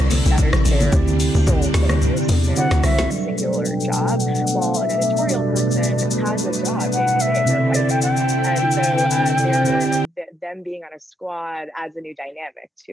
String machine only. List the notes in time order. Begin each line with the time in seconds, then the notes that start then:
Already playing: D3 A3 E4
0.92 C3 G3 D4
2.56 F#3 E4
3.11 B2 A3 D4 A4
5.29 B4
7.47 D3 C4 E4 A4
9.65 G4